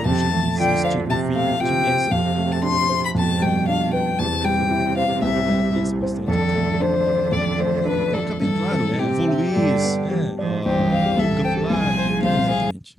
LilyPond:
<<
  \new Staff \with { instrumentName = "Violin" } { \time 4/4 \key f \major \tempo 4 = 115 a''4 g''8 f''8 a''8 f''8 g''4 | \key c \major f''8. a''16 c'''8. b''16 a''8 g''8 f''8 g''8 | a''8 g''4 f''8 e''4 r4 | a'4 c''4 d''8 c''8 b'8 a'8 |
a'4 g'2 r4 | c''8 f''8 e''8 g''8 aes''4 f''4 | }
  \new Staff \with { instrumentName = "Violin" } { \time 4/4 \key f \major r1 | \key c \major r1 | r1 | r1 |
r1 | g'4 a'4 aes'8 c''8 c''8 aes'8 | }
  \new Staff \with { instrumentName = "Grand piano" } { \time 4/4 \key f \major f,8 a8 f'8 c''8 c8 a8 f'8 c''8 | \key c \major f,8 a8 d'8 c''8 f,8 g8 d'8 b'8 | e,8 g8 e'8 c''8 c,8 g8 e'8 c''8 | f,8 a8 d'8 d''8 f,8 a8 d'8 d''8 |
g,8 c'8 g'8 e''8 g,8 b8 g'8 d''8 | c,16 g,16 c'16 g'16 c,16 g,16 c'16 g'16 c,16 c16 c'16 aes'16 c,16 c16 c'16 aes'16 | }
  \new Staff \with { instrumentName = "Cello" } { \clef bass \time 4/4 \key f \major c8 e8 d4 c4 c4 | \key c \major c2 b,2 | c1 | d1 |
e4 c4 d4 e8 f8 | e4 e4 f2 | }
>>